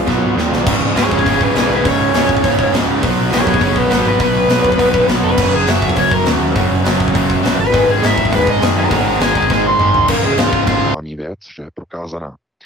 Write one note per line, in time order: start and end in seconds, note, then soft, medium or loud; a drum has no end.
0.00 0.34 F4 medium
0.00 0.34 F5 loud
0.07 0.21 B1 medium
0.07 0.36 B2 medium
0.07 0.36 F#3 medium
0.07 0.37 B3 medium
0.07 kick loud
0.07 snare medium
0.22 0.35 C#1 medium
0.37 0.50 D#1 medium
0.37 0.65 D#2 medium
0.37 0.66 A#2 loud
0.37 0.66 D#3 loud
0.37 snare medium
0.52 0.65 B1 medium
0.52 snare medium
0.66 0.77 C#1 loud
0.66 0.96 C#2 medium
0.66 0.95 G#2 loud
0.66 0.95 C#3 loud
0.66 kick loud
0.66 crash loud
0.81 0.91 C#1 medium
0.96 1.06 C#1 loud
0.96 1.25 C#2 medium
0.96 1.25 G#2 medium
0.96 1.26 C#3 medium
0.96 1.11 G#4 medium
0.96 1.11 C#5 loud
0.96 snare loud
0.96 open hi-hat medium
1.11 1.21 C#1 medium
1.11 1.26 G#4 medium
1.11 1.26 C#5 medium
1.11 kick loud
1.19 kick medium
1.26 1.36 G#1 loud
1.26 1.55 C#2 medium
1.26 1.55 G#2 loud
1.26 1.54 C#3 loud
1.26 1.41 G#4 medium
1.26 1.42 C#5 medium
1.26 kick loud
1.26 open hi-hat medium
1.41 1.51 C#1 medium
1.41 1.55 G#4 medium
1.41 1.56 B4 medium
1.41 kick loud
1.55 1.65 B1 loud
1.55 1.83 C#2 medium
1.55 1.84 G#2 medium
1.55 1.84 C#3 loud
1.55 snare loud
1.55 open hi-hat medium
1.59 1.71 G#4 medium
1.59 1.72 B4 loud
1.70 1.80 B1 loud
1.74 1.86 G#4 medium
1.74 1.87 B4 medium
1.84 1.95 C#1 loud
1.84 2.14 C#2 loud
1.84 2.13 G#2 loud
1.84 2.13 C#3 loud
1.84 kick loud
1.84 open hi-hat medium
1.88 2.72 C#5 loud
2.00 2.09 C#1 medium
2.14 2.24 C#1 loud
2.14 2.42 C#2 medium
2.14 2.43 G#2 medium
2.14 2.43 C#3 medium
2.14 snare loud
2.14 open hi-hat medium
2.29 2.39 C#1 loud
2.29 kick medium
2.37 kick medium
2.43 2.64 C#1 loud
2.43 2.73 C#2 medium
2.43 2.72 G#2 loud
2.43 2.71 C#3 loud
2.43 kick loud
2.43 open hi-hat medium
2.59 kick medium
2.73 2.83 C#1 medium
2.73 3.01 C#2 medium
2.73 3.02 G#2 medium
2.73 3.01 C#3 loud
2.73 snare loud
2.73 open hi-hat medium
2.87 2.97 C#1 loud
3.02 3.13 B1 loud
3.02 3.32 B2 loud
3.02 3.32 F#3 loud
3.02 3.31 B3 loud
3.02 kick loud
3.02 open hi-hat medium
3.17 3.27 B1 medium
3.31 3.41 B1 loud
3.31 3.59 B2 medium
3.31 3.60 F#3 medium
3.31 3.60 B3 medium
3.31 3.46 G#4 medium
3.31 3.47 C#5 loud
3.31 snare loud
3.31 open hi-hat medium
3.47 3.57 B1 loud
3.47 3.61 G#4 medium
3.47 3.62 C#5 medium
3.47 kick medium
3.54 kick medium
3.60 3.71 F#1 medium
3.60 3.90 B2 medium
3.60 3.90 F#3 loud
3.60 3.89 B3 loud
3.60 3.77 G#4 medium
3.60 3.78 C#5 medium
3.60 kick medium
3.60 open hi-hat medium
3.76 3.86 B1 medium
3.76 3.89 F#4 medium
3.76 3.90 B4 medium
3.76 kick medium
3.90 4.00 G#1 medium
3.90 4.18 B2 medium
3.90 4.19 F#3 loud
3.90 4.19 B3 loud
3.90 4.04 F#4 medium
3.90 4.05 B4 medium
3.90 snare loud
3.90 open hi-hat medium
4.05 4.15 G#1 loud
4.05 4.20 F#4 medium
4.05 4.21 B4 medium
4.19 4.30 B1 loud
4.19 4.48 B2 loud
4.19 4.49 F#3 loud
4.19 4.47 B3 loud
4.19 5.07 B4 loud
4.19 kick loud
4.19 open hi-hat medium
4.35 4.45 B1 medium
4.48 4.59 B1 loud
4.48 4.77 B2 medium
4.48 4.78 F#3 medium
4.48 4.78 B3 medium
4.48 snare loud
4.48 open hi-hat medium
4.64 4.74 B1 loud
4.64 kick medium
4.72 kick medium
4.78 4.99 B1 medium
4.78 5.08 B2 loud
4.78 5.08 F#3 loud
4.78 5.07 B3 loud
4.78 kick loud
4.78 open hi-hat medium
4.94 kick loud
5.08 5.19 B1 medium
5.08 5.37 B2 medium
5.08 5.38 F#3 loud
5.08 5.37 B3 loud
5.08 snare loud
5.08 open hi-hat medium
5.23 5.33 F1 medium
5.23 5.52 B4 loud
5.38 5.48 F#1 loud
5.38 5.67 F#2 loud
5.38 5.66 C#3 loud
5.38 5.66 F#3 loud
5.38 kick loud
5.38 crash loud
5.53 5.63 F#1 medium
5.53 5.68 G#4 loud
5.67 5.77 F#1 loud
5.67 5.96 F#2 medium
5.67 5.96 C#3 medium
5.67 5.97 F#3 medium
5.67 5.97 E5 loud
5.67 snare loud
5.67 open hi-hat medium
5.82 5.92 F#1 loud
5.82 kick medium
5.90 kick medium
5.96 6.07 C#2 loud
5.96 6.26 F#2 medium
5.96 6.25 C#3 medium
5.96 6.25 F#3 loud
5.96 6.12 C#5 medium
5.96 kick loud
5.96 open hi-hat medium
6.11 6.22 F#1 medium
6.11 6.26 A#4 loud
6.11 kick loud
6.26 6.36 D#2 medium
6.26 6.54 F#2 medium
6.26 6.54 C#3 loud
6.26 6.54 F#3 loud
6.26 snare loud
6.26 open hi-hat medium
6.40 6.50 D#2 loud
6.55 6.66 F#1 loud
6.55 6.84 F#2 loud
6.55 6.83 C#3 loud
6.55 6.83 F#3 loud
6.55 kick loud
6.55 open hi-hat medium
6.70 6.80 F#1 medium
6.84 6.95 F#1 loud
6.84 7.13 F#2 medium
6.84 7.13 C#3 medium
6.84 7.14 F#3 loud
6.84 snare loud
6.84 open hi-hat medium
7.00 7.10 F#1 medium
7.00 kick medium
7.08 kick medium
7.14 7.35 F#1 loud
7.14 7.44 F#2 medium
7.14 7.44 C#3 loud
7.14 7.43 F#3 loud
7.14 kick loud
7.14 open hi-hat medium
7.30 kick loud
7.44 7.54 A#1 medium
7.44 7.58 F#2 medium
7.44 7.58 C#3 medium
7.44 7.58 F#3 loud
7.44 snare loud
7.44 open hi-hat medium
7.59 7.69 G#1 medium
7.59 7.88 B4 medium
7.74 7.84 G#1 loud
7.74 8.03 G#2 loud
7.74 8.02 D#3 loud
7.74 8.03 G#3 loud
7.74 kick loud
7.74 open hi-hat medium
7.88 7.98 G#1 medium
7.88 8.04 G#4 medium
8.02 8.12 G#1 loud
8.02 8.31 G#2 medium
8.02 8.31 D#3 medium
8.02 8.32 G#3 loud
8.02 8.33 E5 loud
8.02 snare loud
8.02 open hi-hat medium
8.18 8.27 G#1 loud
8.18 kick medium
8.25 kick medium
8.32 8.42 D#2 loud
8.32 8.61 G#2 loud
8.32 8.60 D#3 loud
8.32 8.61 G#3 loud
8.32 8.48 B4 loud
8.32 kick loud
8.32 open hi-hat medium
8.47 8.57 G#1 medium
8.47 8.63 D#5 loud
8.47 kick loud
8.61 8.71 F#2 medium
8.61 8.90 G#2 medium
8.61 8.91 D#3 loud
8.61 8.91 G#3 loud
8.61 snare loud
8.61 open hi-hat medium
8.75 8.86 F#2 loud
8.75 8.92 F#5 medium
8.75 8.92 A#5 loud
8.91 9.01 G#1 loud
8.91 9.21 G#2 loud
8.91 9.20 D#3 loud
8.91 9.19 G#3 loud
8.91 9.06 F#5 loud
8.91 9.06 A#5 medium
8.91 kick loud
8.91 open hi-hat medium
9.05 9.15 G#1 medium
9.05 9.20 F#5 medium
9.09 9.22 A#5 medium
9.20 9.30 G#1 medium
9.20 9.49 G#2 medium
9.20 9.49 D#3 medium
9.20 9.50 G#3 medium
9.20 9.35 D#5 medium
9.20 9.35 G#5 loud
9.20 snare loud
9.20 open hi-hat medium
9.35 9.45 G#1 loud
9.35 9.49 D#5 medium
9.35 9.50 G#5 medium
9.35 kick medium
9.42 kick medium
9.50 9.70 G#1 loud
9.50 9.79 G#2 loud
9.50 9.78 D#3 loud
9.50 9.77 G#3 loud
9.50 9.65 D#5 loud
9.50 9.66 G#5 loud
9.50 kick loud
9.50 snare medium
9.67 10.09 C6 loud
9.78 9.89 G#1 medium
9.78 10.08 G#2 medium
9.78 10.08 D#3 medium
9.78 10.07 G#3 loud
9.78 mid tom medium
9.94 10.04 G#1 medium
9.94 floor tom medium
10.08 10.18 C#1 loud
10.08 10.38 C#2 loud
10.08 10.37 G#2 loud
10.08 10.38 C#3 loud
10.08 10.23 A#3 medium
10.08 10.24 A#4 loud
10.08 kick loud
10.08 crash loud
10.08 crash medium
10.23 10.33 C#1 medium
10.23 10.37 G#3 medium
10.23 10.37 G#4 medium
10.38 10.48 C#1 loud
10.38 10.65 C#2 medium
10.38 10.66 G#2 medium
10.38 10.66 C#3 medium
10.38 10.66 F4 medium
10.38 10.67 F5 loud
10.38 snare loud
10.38 crash medium
10.53 10.63 C#1 loud
10.53 kick loud
10.66 10.78 G#1 loud
10.66 10.95 C#2 loud
10.66 10.95 G#2 loud
10.66 10.95 C#3 loud
10.66 10.95 F4 medium
10.66 10.95 F5 loud
10.66 kick medium
10.66 crash medium
10.82 10.92 C#1 medium